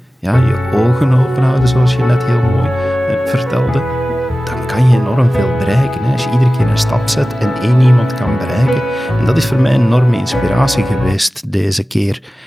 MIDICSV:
0, 0, Header, 1, 5, 480
1, 0, Start_track
1, 0, Key_signature, 3, "minor"
1, 0, Tempo, 833333
1, 196, Time_signature, 4, 2, 24, 8
1, 6423, End_track
2, 0, Start_track
2, 0, Title_t, "Flugelhorn"
2, 0, Program_c, 0, 56
2, 690, Note_on_c, 0, 66, 70
2, 1044, Note_on_c, 0, 69, 69
2, 1053, Note_off_c, 0, 66, 0
2, 1518, Note_off_c, 0, 69, 0
2, 1521, Note_on_c, 0, 73, 90
2, 1997, Note_on_c, 0, 71, 75
2, 2005, Note_off_c, 0, 73, 0
2, 2475, Note_on_c, 0, 69, 75
2, 2483, Note_off_c, 0, 71, 0
2, 2832, Note_on_c, 0, 68, 66
2, 2841, Note_off_c, 0, 69, 0
2, 2952, Note_off_c, 0, 68, 0
2, 2956, Note_on_c, 0, 68, 59
2, 3773, Note_off_c, 0, 68, 0
2, 6423, End_track
3, 0, Start_track
3, 0, Title_t, "Grand piano"
3, 0, Program_c, 1, 0
3, 189, Note_on_c, 1, 61, 72
3, 193, Note_on_c, 1, 66, 73
3, 195, Note_on_c, 1, 69, 91
3, 294, Control_c, 1, 64, 127
3, 420, Note_off_c, 1, 61, 0
3, 423, Note_off_c, 1, 66, 0
3, 424, Note_off_c, 1, 69, 0
3, 428, Note_on_c, 1, 61, 58
3, 432, Note_on_c, 1, 66, 57
3, 438, Note_on_c, 1, 71, 70
3, 660, Note_off_c, 1, 61, 0
3, 662, Note_off_c, 1, 66, 0
3, 665, Note_off_c, 1, 71, 0
3, 677, Note_on_c, 1, 61, 47
3, 682, Note_on_c, 1, 66, 42
3, 682, Note_on_c, 1, 69, 55
3, 900, Note_off_c, 1, 61, 0
3, 907, Note_off_c, 1, 66, 0
3, 907, Note_off_c, 1, 69, 0
3, 908, Note_on_c, 1, 61, 53
3, 916, Note_on_c, 1, 66, 47
3, 918, Note_on_c, 1, 69, 63
3, 1140, Note_off_c, 1, 61, 0
3, 1144, Note_off_c, 1, 66, 0
3, 1145, Note_off_c, 1, 69, 0
3, 1153, Note_on_c, 1, 61, 66
3, 1157, Note_on_c, 1, 66, 68
3, 1160, Note_on_c, 1, 69, 80
3, 1383, Note_off_c, 1, 61, 0
3, 1385, Note_off_c, 1, 66, 0
3, 1386, Note_off_c, 1, 69, 0
3, 1399, Note_on_c, 1, 66, 46
3, 1400, Note_on_c, 1, 61, 55
3, 1406, Note_on_c, 1, 69, 61
3, 1625, Note_off_c, 1, 61, 0
3, 1626, Note_off_c, 1, 66, 0
3, 1629, Note_off_c, 1, 69, 0
3, 1633, Note_on_c, 1, 61, 47
3, 1637, Note_on_c, 1, 66, 46
3, 1639, Note_on_c, 1, 69, 58
3, 1863, Note_off_c, 1, 61, 0
3, 1865, Note_off_c, 1, 66, 0
3, 1866, Note_off_c, 1, 69, 0
3, 1875, Note_on_c, 1, 61, 51
3, 1878, Note_on_c, 1, 66, 43
3, 1884, Note_on_c, 1, 69, 59
3, 2104, Note_off_c, 1, 61, 0
3, 2105, Note_off_c, 1, 66, 0
3, 2108, Note_off_c, 1, 69, 0
3, 2116, Note_on_c, 1, 59, 66
3, 2120, Note_on_c, 1, 52, 47
3, 2122, Note_on_c, 1, 64, 67
3, 2124, Control_c, 1, 64, 0
3, 2125, Note_on_c, 1, 68, 77
3, 2223, Control_c, 1, 64, 127
3, 2344, Note_off_c, 1, 59, 0
3, 2347, Note_off_c, 1, 64, 0
3, 2349, Note_off_c, 1, 68, 0
3, 2356, Note_on_c, 1, 59, 57
3, 2358, Note_on_c, 1, 64, 49
3, 2362, Note_on_c, 1, 68, 58
3, 2584, Note_off_c, 1, 59, 0
3, 2585, Note_off_c, 1, 64, 0
3, 2587, Note_off_c, 1, 68, 0
3, 2600, Note_on_c, 1, 59, 45
3, 2605, Note_on_c, 1, 64, 45
3, 2608, Note_on_c, 1, 66, 52
3, 2815, Note_off_c, 1, 52, 0
3, 2824, Note_off_c, 1, 59, 0
3, 2829, Note_off_c, 1, 64, 0
3, 2830, Note_off_c, 1, 66, 0
3, 2832, Note_on_c, 1, 59, 52
3, 2837, Note_on_c, 1, 64, 51
3, 2839, Note_on_c, 1, 68, 55
3, 3062, Note_off_c, 1, 59, 0
3, 3065, Note_off_c, 1, 64, 0
3, 3065, Note_off_c, 1, 68, 0
3, 3076, Note_on_c, 1, 59, 81
3, 3079, Note_on_c, 1, 64, 67
3, 3082, Note_on_c, 1, 71, 81
3, 3300, Note_off_c, 1, 59, 0
3, 3304, Note_off_c, 1, 64, 0
3, 3307, Note_off_c, 1, 71, 0
3, 3308, Note_on_c, 1, 59, 54
3, 3313, Note_on_c, 1, 64, 48
3, 3316, Note_on_c, 1, 68, 62
3, 3540, Note_off_c, 1, 59, 0
3, 3543, Note_off_c, 1, 64, 0
3, 3544, Note_off_c, 1, 68, 0
3, 3558, Note_on_c, 1, 59, 62
3, 3563, Note_on_c, 1, 64, 62
3, 3567, Note_on_c, 1, 68, 71
3, 3785, Note_off_c, 1, 59, 0
3, 3787, Note_off_c, 1, 64, 0
3, 3790, Note_off_c, 1, 68, 0
3, 3797, Note_on_c, 1, 59, 67
3, 3800, Note_on_c, 1, 45, 54
3, 3800, Note_on_c, 1, 61, 60
3, 3802, Note_on_c, 1, 69, 73
3, 3805, Control_c, 1, 64, 0
3, 3918, Control_c, 1, 64, 127
3, 4252, Note_off_c, 1, 59, 0
3, 4254, Note_off_c, 1, 61, 0
3, 4255, Note_off_c, 1, 69, 0
3, 4272, Note_on_c, 1, 59, 63
3, 4274, Note_on_c, 1, 61, 55
3, 4276, Note_on_c, 1, 69, 70
3, 4495, Note_off_c, 1, 45, 0
3, 4502, Note_off_c, 1, 59, 0
3, 4503, Note_off_c, 1, 61, 0
3, 4504, Note_off_c, 1, 69, 0
3, 4519, Note_on_c, 1, 59, 62
3, 4521, Note_on_c, 1, 61, 56
3, 4526, Note_on_c, 1, 69, 67
3, 4746, Note_off_c, 1, 59, 0
3, 4747, Note_off_c, 1, 61, 0
3, 4749, Note_off_c, 1, 69, 0
3, 4760, Note_on_c, 1, 59, 70
3, 4761, Note_on_c, 1, 61, 63
3, 4763, Note_on_c, 1, 66, 73
3, 4984, Note_off_c, 1, 59, 0
3, 4987, Note_off_c, 1, 61, 0
3, 4988, Note_off_c, 1, 66, 0
3, 4993, Note_on_c, 1, 59, 91
3, 4996, Note_on_c, 1, 61, 83
3, 5002, Note_on_c, 1, 71, 107
3, 5223, Note_off_c, 1, 59, 0
3, 5224, Note_off_c, 1, 61, 0
3, 5227, Note_off_c, 1, 71, 0
3, 5232, Note_on_c, 1, 59, 67
3, 5237, Note_on_c, 1, 61, 60
3, 5240, Note_on_c, 1, 66, 70
3, 5462, Note_off_c, 1, 59, 0
3, 5465, Note_off_c, 1, 61, 0
3, 5466, Note_off_c, 1, 66, 0
3, 5477, Note_on_c, 1, 81, 49
3, 5482, Note_on_c, 1, 73, 40
3, 5705, Note_off_c, 1, 81, 0
3, 5707, Note_off_c, 1, 73, 0
3, 5716, Note_on_c, 1, 78, 54
3, 5720, Note_on_c, 1, 69, 42
3, 5830, Note_off_c, 1, 78, 0
3, 5832, Note_off_c, 1, 69, 0
3, 5835, Note_on_c, 1, 76, 45
3, 5840, Note_on_c, 1, 68, 41
3, 5943, Note_on_c, 1, 61, 89
3, 5949, Note_on_c, 1, 47, 54
3, 5950, Note_on_c, 1, 62, 74
3, 5953, Note_on_c, 1, 71, 88
3, 5964, Control_c, 1, 64, 0
3, 6053, Control_c, 1, 64, 127
3, 6063, Note_off_c, 1, 76, 0
3, 6066, Note_off_c, 1, 68, 0
3, 6178, Note_off_c, 1, 61, 0
3, 6181, Note_off_c, 1, 62, 0
3, 6183, Note_off_c, 1, 71, 0
3, 6186, Note_on_c, 1, 61, 62
3, 6190, Note_on_c, 1, 62, 61
3, 6193, Note_on_c, 1, 71, 72
3, 6414, Note_off_c, 1, 61, 0
3, 6419, Note_off_c, 1, 62, 0
3, 6422, Note_off_c, 1, 71, 0
3, 6423, Note_off_c, 1, 47, 0
3, 6423, End_track
4, 0, Start_track
4, 0, Title_t, "String section"
4, 0, Program_c, 2, 48
4, 192, Note_on_c, 2, 49, 50
4, 192, Note_on_c, 2, 54, 52
4, 195, Note_on_c, 2, 66, 54
4, 197, Note_on_c, 2, 57, 44
4, 2095, Note_off_c, 2, 49, 0
4, 2095, Note_off_c, 2, 54, 0
4, 2097, Note_off_c, 2, 66, 0
4, 2098, Note_off_c, 2, 57, 0
4, 2112, Note_on_c, 2, 59, 53
4, 2115, Note_on_c, 2, 52, 52
4, 2116, Note_on_c, 2, 64, 61
4, 2117, Note_on_c, 2, 47, 56
4, 3777, Note_off_c, 2, 59, 0
4, 3779, Note_off_c, 2, 52, 0
4, 3780, Note_off_c, 2, 47, 0
4, 3797, Note_on_c, 2, 59, 57
4, 3801, Note_on_c, 2, 49, 59
4, 3801, Note_on_c, 2, 57, 57
4, 5933, Note_off_c, 2, 64, 0
4, 5937, Note_off_c, 2, 49, 0
4, 5937, Note_off_c, 2, 57, 0
4, 5953, Note_on_c, 2, 66, 64
4, 5955, Note_on_c, 2, 73, 51
4, 5956, Note_on_c, 2, 50, 50
4, 6423, Note_off_c, 2, 50, 0
4, 6423, Note_off_c, 2, 59, 0
4, 6423, Note_off_c, 2, 66, 0
4, 6423, Note_off_c, 2, 73, 0
4, 6423, End_track
5, 0, Start_track
5, 0, Title_t, "Fingered electric bass"
5, 0, Program_c, 3, 33
5, 197, Note_on_c, 3, 30, 67
5, 894, Note_off_c, 3, 30, 0
5, 912, Note_on_c, 3, 37, 56
5, 1251, Note_off_c, 3, 37, 0
5, 1399, Note_on_c, 3, 30, 65
5, 2095, Note_off_c, 3, 30, 0
5, 2111, Note_on_c, 3, 28, 68
5, 2451, Note_off_c, 3, 28, 0
5, 2475, Note_on_c, 3, 28, 75
5, 3053, Note_off_c, 3, 28, 0
5, 3076, Note_on_c, 3, 28, 76
5, 3773, Note_off_c, 3, 28, 0
5, 3799, Note_on_c, 3, 33, 66
5, 4735, Note_off_c, 3, 33, 0
5, 4756, Note_on_c, 3, 40, 64
5, 5093, Note_off_c, 3, 40, 0
5, 5235, Note_on_c, 3, 33, 58
5, 5933, Note_off_c, 3, 33, 0
5, 5954, Note_on_c, 3, 35, 70
5, 6292, Note_off_c, 3, 35, 0
5, 6317, Note_on_c, 3, 35, 63
5, 6423, Note_off_c, 3, 35, 0
5, 6423, End_track
0, 0, End_of_file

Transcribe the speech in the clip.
ja, je ogen open houden, zoals je net heel mooi uh, vertelde, dan kan je enorm veel bereiken. Hè. Als je iedere keer een stap zet en één iemand kan bereiken. En dat is voor mij een enorme inspiratie geweest deze keer.